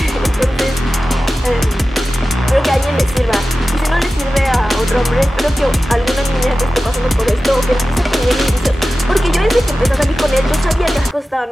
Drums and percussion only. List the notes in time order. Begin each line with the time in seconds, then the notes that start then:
0.08 snare, closed hi-hat, ride
0.25 kick, closed hi-hat, ride
0.34 closed hi-hat, ride
0.42 kick, closed hi-hat, ride
0.60 snare, closed hi-hat, ride
0.67 snare, closed hi-hat
0.77 closed hi-hat, ride
0.85 snare
0.94 closed hi-hat, ride
1.03 ride
1.11 snare, closed hi-hat, ride
1.28 snare, closed hi-hat, ride
1.37 kick, closed hi-hat
1.45 closed hi-hat, ride
1.62 kick, closed hi-hat, ride
1.71 snare, closed hi-hat
1.79 kick, closed hi-hat, ride
1.96 snare, closed hi-hat, ride
2.05 closed hi-hat
2.14 closed hi-hat, ride
2.22 cross-stick, snare
2.31 closed hi-hat, ride
2.48 kick, closed hi-hat, ride
2.65 snare, closed hi-hat, ride
2.74 kick, snare, closed hi-hat
2.82 closed hi-hat, ride
3.00 kick, closed hi-hat, ride
3.08 closed hi-hat, ride
3.17 kick, closed hi-hat, ride
3.33 snare, closed hi-hat, ride
3.42 snare, closed hi-hat
3.51 closed hi-hat, ride
3.60 snare
3.68 closed hi-hat, ride
3.77 ride
3.85 closed hi-hat, ride
4.02 snare, closed hi-hat, ride
4.11 kick, closed hi-hat
4.20 closed hi-hat, ride
4.36 kick, closed hi-hat, ride
4.45 snare, closed hi-hat
4.54 kick, closed hi-hat, ride
4.71 snare, closed hi-hat, ride
4.80 closed hi-hat
4.87 closed hi-hat, ride
4.97 cross-stick, snare
5.05 closed hi-hat, ride
5.22 kick, closed hi-hat, ride
5.39 snare, closed hi-hat, ride
5.48 kick, snare, closed hi-hat
5.57 snare, closed hi-hat, ride
5.74 kick, closed hi-hat, ride
5.82 closed hi-hat, ride
5.91 kick, closed hi-hat, ride
6.07 snare, closed hi-hat, ride
6.17 snare, closed hi-hat
6.25 closed hi-hat, ride
6.33 snare
6.42 closed hi-hat, ride
6.51 ride
6.59 closed hi-hat, ride
6.76 snare, closed hi-hat, ride
6.85 kick, closed hi-hat
6.94 closed hi-hat, ride
7.11 kick, closed hi-hat, ride
7.19 snare, closed hi-hat
7.28 kick, cross-stick, closed hi-hat, ride
7.45 snare, closed hi-hat, ride
7.54 closed hi-hat
7.62 closed hi-hat, ride
7.71 cross-stick, snare
7.80 closed hi-hat, ride
7.97 kick, snare, closed hi-hat, ride
8.05 cross-stick, snare, ride
8.13 snare, closed hi-hat, ride
8.22 kick, snare, closed hi-hat, ride
8.27 snare, ride
8.31 snare, closed hi-hat, ride
8.40 snare
8.48 kick, closed hi-hat, ride
8.57 closed hi-hat, ride
8.64 kick, closed hi-hat, ride, shaker
8.82 snare, closed hi-hat, ride
8.91 snare, closed hi-hat, shaker
9.00 closed hi-hat, ride, shaker
9.08 snare
9.16 closed hi-hat, ride
9.25 ride, shaker
9.33 closed hi-hat, ride, shaker
9.51 snare, closed hi-hat, ride
9.59 kick, closed hi-hat
9.68 closed hi-hat, ride, shaker
9.85 kick, closed hi-hat, ride
9.94 snare, closed hi-hat
10.02 kick, closed hi-hat, ride, shaker
10.19 snare, closed hi-hat, ride
10.28 closed hi-hat, shaker
10.36 closed hi-hat, ride, shaker
10.45 cross-stick, snare
10.54 closed hi-hat, ride
10.62 shaker
10.71 kick, closed hi-hat, ride, shaker
10.88 snare, closed hi-hat, ride
10.97 kick, snare, closed hi-hat
11.05 snare, closed hi-hat, ride, shaker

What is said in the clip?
entonces, em, espero que a alguien le sirva. Y si no le sirve a otro hombre, espero que alguna niña que esté pasando por esto o que empiece a tener indicios. Porque yo desde que empecé a salir con él, yo sabía que las cosas estaban